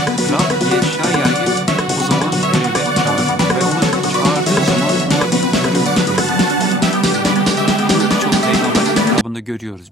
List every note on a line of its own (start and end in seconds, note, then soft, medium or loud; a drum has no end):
0.00 0.11 D3 medium
0.00 0.11 F#3 medium
0.00 0.11 B3 medium
0.00 0.11 F#4 medium
0.00 riser medium
0.07 0.15 B3 medium
0.07 0.15 B4 medium
0.07 cross-stick medium
0.07 closed hi-hat soft
0.18 0.31 B1 medium
0.18 0.33 D3 medium
0.18 0.33 F#3 medium
0.18 0.33 B3 medium
0.18 0.33 F#4 medium
0.18 0.26 F#4 medium
0.18 0.26 B4 medium
0.18 open hi-hat loud
0.28 0.34 D4 loud
0.28 0.37 B4 medium
0.28 closed hi-hat medium
0.39 0.47 D3 medium
0.39 0.47 F#3 medium
0.39 0.47 B3 medium
0.39 0.48 B3 medium
0.39 0.47 F#4 medium
0.39 0.48 C#5 medium
0.39 0.48 E5 medium
0.39 snare soft
0.39 closed hi-hat medium
0.50 0.57 D3 medium
0.50 0.57 F#3 medium
0.50 0.57 B3 medium
0.50 0.56 C4 loud
0.50 0.57 F#4 medium
0.50 0.58 B4 medium
0.50 cross-stick medium
0.50 closed hi-hat medium
0.60 0.74 B1 medium
0.60 0.76 D3 medium
0.60 0.76 F#3 medium
0.60 0.76 B3 medium
0.60 0.66 B3 medium
0.60 0.76 F#4 medium
0.60 0.69 B4 medium
0.60 open hi-hat medium
0.71 0.80 F#4 loud
0.71 0.80 D5 medium
0.71 0.80 F#5 medium
0.71 closed hi-hat medium
0.82 0.88 D4 medium
0.82 0.91 B4 medium
0.82 snare soft
0.82 closed hi-hat medium
0.93 0.96 B3 medium
0.93 1.01 B4 medium
0.93 closed hi-hat medium
1.03 1.17 B1 medium
1.03 1.11 D3 medium
1.03 1.11 F#3 medium
1.03 1.11 B3 medium
1.03 1.11 F#4 medium
1.03 1.59 D5 medium
1.03 1.59 F#5 loud
1.03 open hi-hat loud
1.14 1.22 D3 medium
1.14 1.22 F#3 medium
1.14 1.22 B3 medium
1.14 1.20 C4 loud
1.14 1.22 F#4 medium
1.14 cross-stick medium
1.14 closed hi-hat medium
1.25 1.40 D3 medium
1.25 1.40 F#3 medium
1.25 1.31 B3 loud
1.25 1.40 B3 medium
1.25 1.40 F#4 medium
1.25 cross-stick medium
1.25 snare soft
1.25 closed hi-hat medium
1.36 closed hi-hat medium
1.46 1.60 B1 medium
1.46 1.61 D3 medium
1.46 1.61 F#3 medium
1.46 1.61 B3 medium
1.46 1.52 F#4 medium
1.46 1.61 F#4 medium
1.46 open hi-hat medium
1.57 closed hi-hat medium
1.68 1.83 D3 medium
1.68 1.83 F#3 medium
1.68 1.83 B3 medium
1.68 1.73 D4 medium
1.68 1.83 F#4 medium
1.68 1.76 C#5 medium
1.68 1.76 E5 loud
1.68 snare soft
1.68 closed hi-hat medium
1.79 1.87 F#4 medium
1.79 cross-stick medium
1.79 closed hi-hat soft
1.89 2.03 B1 medium
1.89 2.04 D3 medium
1.89 2.04 F#3 medium
1.89 1.93 B3 medium
1.89 2.04 B3 medium
1.89 1.98 F#4 medium
1.89 2.04 F#4 medium
1.89 open hi-hat loud
2.00 2.05 C4 loud
2.00 2.08 F#4 medium
2.00 closed hi-hat medium
2.11 2.18 D3 medium
2.11 2.18 F#3 medium
2.11 2.16 B3 medium
2.11 2.18 B3 medium
2.11 2.18 F#4 medium
2.11 2.19 B4 medium
2.11 2.19 D5 medium
2.11 snare medium
2.11 closed hi-hat medium
2.21 2.29 D3 medium
2.21 2.29 F#3 medium
2.21 2.29 B3 medium
2.21 2.29 F#4 medium
2.21 2.30 F#4 medium
2.21 cross-stick medium
2.21 closed hi-hat medium
2.32 2.45 B1 loud
2.32 2.47 D3 medium
2.32 2.47 F#3 medium
2.32 2.47 B3 medium
2.32 2.47 F#4 medium
2.32 2.38 F#4 medium
2.32 2.41 F#4 medium
2.32 open hi-hat loud
2.43 2.51 C#5 medium
2.43 2.51 E5 medium
2.43 closed hi-hat medium
2.53 2.59 D4 medium
2.53 2.62 F#4 medium
2.53 snare medium
2.53 closed hi-hat medium
2.64 2.68 B3 loud
2.64 2.73 F#4 medium
2.64 closed hi-hat medium
2.75 2.88 B1 medium
2.75 2.83 D3 medium
2.75 2.82 F#3 medium
2.75 2.82 B3 medium
2.75 2.78 C4 medium
2.75 2.83 F#4 medium
2.75 3.31 D5 medium
2.75 3.31 F#5 loud
2.75 cross-stick medium
2.75 open hi-hat loud
2.85 2.93 D3 medium
2.85 2.93 F#3 medium
2.85 2.93 B3 medium
2.85 2.91 B3 loud
2.85 2.93 F#4 medium
2.85 closed hi-hat medium
2.96 3.11 D3 medium
2.96 3.11 F#3 medium
2.96 3.11 B3 medium
2.96 3.11 F#4 medium
2.96 3.02 F#4 loud
2.96 snare medium
2.96 closed hi-hat medium
3.07 3.16 D4 loud
3.07 closed hi-hat medium
3.18 3.31 B1 medium
3.18 3.33 D3 medium
3.18 3.33 F#3 medium
3.18 3.33 B3 medium
3.18 3.33 F#4 medium
3.18 open hi-hat medium
3.29 3.34 B3 medium
3.29 closed hi-hat medium
3.39 3.54 D3 medium
3.39 3.54 F#3 medium
3.39 3.54 B3 medium
3.39 3.43 C4 medium
3.39 3.54 F#4 medium
3.39 3.48 B4 medium
3.39 3.48 D5 loud
3.39 snare medium
3.39 closed hi-hat medium
3.50 3.58 B3 medium
3.50 3.58 F#4 medium
3.50 cross-stick medium
3.50 closed hi-hat soft
3.60 3.74 B1 loud
3.60 3.76 D3 medium
3.60 3.76 F#3 medium
3.60 3.76 B3 medium
3.60 3.76 F#4 medium
3.60 3.69 F#4 medium
3.60 open hi-hat loud
3.71 3.77 D4 loud
3.71 3.80 F#4 medium
3.71 closed hi-hat soft
3.82 3.90 D3 medium
3.82 3.89 F#3 medium
3.82 3.90 B3 medium
3.82 3.91 B3 medium
3.82 3.90 F#4 medium
3.82 3.91 A4 medium
3.82 3.91 C#5 medium
3.82 snare medium
3.82 closed hi-hat medium
3.92 4.00 D3 medium
3.92 4.00 F#3 medium
3.92 4.00 B3 medium
3.92 3.98 C4 loud
3.92 4.00 F#4 medium
3.92 4.01 F#4 medium
3.92 cross-stick medium
3.92 closed hi-hat medium
4.03 4.17 B1 loud
4.03 4.18 D3 medium
4.03 4.18 F#3 medium
4.03 4.09 B3 medium
4.03 4.19 B3 medium
4.03 4.18 F#4 medium
4.03 4.12 F#4 medium
4.03 open hi-hat medium
4.14 4.23 F#4 loud
4.14 4.23 B4 medium
4.14 4.23 D5 medium
4.14 closed hi-hat medium
4.25 4.31 D4 medium
4.25 4.33 F#4 medium
4.25 snare medium
4.25 closed hi-hat medium
4.36 4.39 B3 medium
4.36 4.44 F#4 medium
4.36 closed hi-hat medium
4.46 4.60 B1 medium
4.46 4.54 D3 medium
4.46 4.54 F#3 medium
4.46 4.54 B3 medium
4.46 4.54 F#4 medium
4.46 5.02 C#5 medium
4.46 5.02 E5 loud
4.46 open hi-hat loud
4.57 4.64 D3 medium
4.57 4.64 F#3 medium
4.57 4.65 B3 medium
4.57 4.63 C4 loud
4.57 4.64 F#4 medium
4.57 cross-stick medium
4.57 closed hi-hat soft
4.68 4.83 D3 medium
4.68 4.83 F#3 medium
4.68 4.83 B3 medium
4.68 4.73 B3 loud
4.68 4.83 F#4 medium
4.68 cross-stick medium
4.68 snare medium
4.68 closed hi-hat medium
4.78 closed hi-hat soft
4.89 5.03 B1 medium
4.89 5.04 D3 medium
4.89 5.04 F#3 medium
4.89 5.04 B3 medium
4.89 5.04 F#4 medium
4.89 4.95 F#4 medium
4.89 open hi-hat loud
5.00 closed hi-hat medium
5.10 5.26 D3 medium
5.10 5.26 F#3 medium
5.10 5.26 B3 medium
5.10 5.16 D4 medium
5.10 5.26 F#4 medium
5.10 5.19 D5 medium
5.10 5.19 F#5 loud
5.10 snare medium
5.10 closed hi-hat medium
5.21 5.30 B4 medium
5.21 cross-stick medium
5.21 closed hi-hat soft
5.32 5.45 B1 loud
5.32 5.47 D3 medium
5.32 5.47 F#3 medium
5.32 5.35 B3 medium
5.32 5.47 B3 medium
5.32 5.47 F#4 medium
5.32 5.41 B4 medium
5.32 open hi-hat loud
5.43 5.48 C4 loud
5.43 5.51 B4 medium
5.43 closed hi-hat soft
5.53 5.61 D3 medium
5.53 5.61 F#3 medium
5.53 5.61 B3 medium
5.53 5.59 B3 loud
5.53 5.61 F#4 medium
5.53 5.62 C#5 medium
5.53 5.62 E5 medium
5.53 snare medium
5.53 closed hi-hat medium
5.64 5.72 D3 medium
5.64 5.72 F#3 medium
5.64 5.72 B3 medium
5.64 5.72 F#4 medium
5.64 5.73 B4 medium
5.64 cross-stick medium
5.64 closed hi-hat soft
5.75 5.88 B1 medium
5.75 5.90 D3 medium
5.75 5.90 F#3 medium
5.75 5.90 B3 medium
5.75 5.90 F#4 medium
5.75 5.81 F#4 medium
5.75 5.84 B4 medium
5.75 open hi-hat medium
5.86 5.94 D5 medium
5.86 5.94 F#5 loud
5.86 closed hi-hat soft
5.96 6.02 D4 medium
5.96 6.05 B4 medium
5.96 snare medium
5.96 closed hi-hat medium
6.07 6.11 B3 loud
6.07 6.16 B4 medium
6.07 closed hi-hat medium
6.18 6.31 A1 loud
6.18 6.25 D3 medium
6.18 6.25 F#3 medium
6.18 6.25 B3 medium
6.18 6.21 C4 medium
6.18 6.25 F#4 medium
6.18 6.74 F#5 medium
6.18 6.74 A5 loud
6.18 cross-stick medium
6.18 open hi-hat loud
6.28 6.36 D3 medium
6.28 6.36 F#3 medium
6.28 6.36 B3 medium
6.28 6.34 B3 loud
6.28 6.36 F#4 medium
6.28 closed hi-hat medium
6.39 6.54 D3 medium
6.39 6.54 F#3 medium
6.39 6.54 B3 medium
6.39 6.54 F#4 medium
6.39 6.45 F#4 loud
6.39 snare medium
6.39 closed hi-hat medium
6.50 6.59 D4 medium
6.50 closed hi-hat medium
6.60 6.74 B1 loud
6.60 6.76 D3 medium
6.60 6.75 F#3 medium
6.60 6.76 B3 medium
6.60 6.75 F#4 medium
6.60 open hi-hat loud
6.71 6.77 B3 medium
6.71 closed hi-hat medium
6.82 6.97 D3 medium
6.82 6.97 G3 medium
6.82 6.97 B3 medium
6.82 6.86 B3 medium
6.82 6.97 G4 medium
6.82 6.91 G4 medium
6.82 6.91 E5 medium
6.82 snare medium
6.82 closed hi-hat medium
6.82 tambourine soft
6.93 7.01 B3 medium
6.93 7.01 G4 medium
6.93 closed hi-hat soft
7.03 7.17 G1 loud
7.03 7.18 D3 medium
7.03 7.18 G3 medium
7.03 7.18 B3 medium
7.03 7.18 G4 medium
7.03 7.12 G4 medium
7.03 snare medium
7.03 open hi-hat loud
7.03 tambourine medium
7.14 7.20 D4 medium
7.14 7.23 G4 medium
7.14 closed hi-hat soft
7.14 tambourine soft
7.25 7.32 D3 medium
7.25 7.32 G3 medium
7.25 7.32 B3 medium
7.25 7.33 B3 medium
7.25 7.32 G4 medium
7.25 7.33 B4 medium
7.25 7.33 D5 medium
7.25 snare medium
7.25 closed hi-hat medium
7.25 tambourine soft
7.36 7.43 D3 medium
7.36 7.43 G3 medium
7.36 7.43 B3 medium
7.36 7.41 B3 medium
7.36 7.43 G4 medium
7.36 7.44 G4 medium
7.36 closed hi-hat soft
7.46 7.60 G1 loud
7.46 7.61 D3 medium
7.46 7.61 G3 medium
7.46 7.61 B3 medium
7.46 7.52 B3 medium
7.46 7.61 G4 medium
7.46 7.55 G4 medium
7.46 snare medium
7.46 open hi-hat medium
7.46 tambourine medium
7.57 7.66 G4 medium
7.57 7.66 E5 medium
7.57 closed hi-hat soft
7.57 tambourine soft
7.68 7.71 B3 medium
7.68 7.76 G4 medium
7.68 7.76 E5 medium
7.68 snare medium
7.68 closed hi-hat medium
7.68 tambourine soft
7.78 7.87 B3 medium
7.78 7.87 G4 medium
7.78 closed hi-hat medium
7.89 8.03 G1 medium
7.89 7.97 D3 medium
7.89 7.97 G3 medium
7.89 7.97 B3 medium
7.89 7.97 G4 medium
7.89 7.98 G4 medium
7.89 snare medium
7.89 open hi-hat loud
7.89 tambourine medium
8.00 8.07 D3 medium
8.00 8.07 G3 medium
8.00 8.07 B3 medium
8.00 8.06 D4 loud
8.00 8.07 G4 medium
8.00 8.08 G4 medium
8.00 closed hi-hat soft
8.00 tambourine soft
8.11 8.26 D3 medium
8.11 8.26 G3 medium
8.11 8.26 B3 medium
8.11 8.19 B3 medium
8.11 8.26 G4 medium
8.11 8.19 B4 medium
8.11 8.19 D5 medium
8.11 snare medium
8.11 closed hi-hat medium
8.11 tambourine soft
8.21 8.27 B3 loud
8.21 8.30 G4 medium
8.21 closed hi-hat soft
8.32 8.45 G1 medium
8.32 8.47 D3 medium
8.32 8.47 G3 medium
8.32 8.47 B3 medium
8.32 8.38 B3 medium
8.32 8.47 G4 medium
8.32 8.40 G4 medium
8.32 snare medium
8.32 open hi-hat medium
8.32 tambourine medium
8.43 8.51 G4 medium
8.43 8.51 E5 medium
8.43 closed hi-hat medium
8.43 tambourine soft
8.53 8.69 D3 medium
8.53 8.69 G3 medium
8.53 8.69 B3 medium
8.53 8.57 B3 medium
8.53 8.69 G4 medium
8.53 8.62 G4 medium
8.53 8.62 E5 loud
8.53 snare medium
8.53 closed hi-hat medium
8.53 tambourine soft
8.64 8.73 B3 medium
8.64 8.73 G4 medium
8.64 closed hi-hat medium
8.75 8.88 G1 loud
8.75 8.90 D3 medium
8.75 8.90 G3 medium
8.75 8.90 B3 medium
8.75 8.83 G4 medium
8.75 8.90 G4 medium
8.75 snare medium
8.75 open hi-hat loud
8.75 tambourine medium
8.86 8.91 D4 medium
8.86 8.94 G4 medium
8.86 closed hi-hat medium
8.86 tambourine soft
8.96 9.04 D3 medium
8.96 9.04 G3 medium
8.96 9.05 B3 medium
8.96 9.04 B3 medium
8.96 9.04 G4 medium
8.96 9.05 B4 medium
8.96 9.05 D5 medium
8.96 snare medium
8.96 closed hi-hat medium
8.96 tambourine soft
9.07 9.15 D3 medium
9.07 9.15 G3 medium
9.07 9.13 B3 loud
9.07 9.15 B3 medium
9.07 9.16 G4 medium
9.07 9.15 G4 medium
9.07 closed hi-hat medium
9.18 9.21 G1 loud
9.18 9.21 D3 medium
9.18 9.21 G3 medium
9.18 9.21 B3 medium
9.18 9.21 G4 medium
9.18 snare medium
9.18 open hi-hat medium
9.18 tambourine medium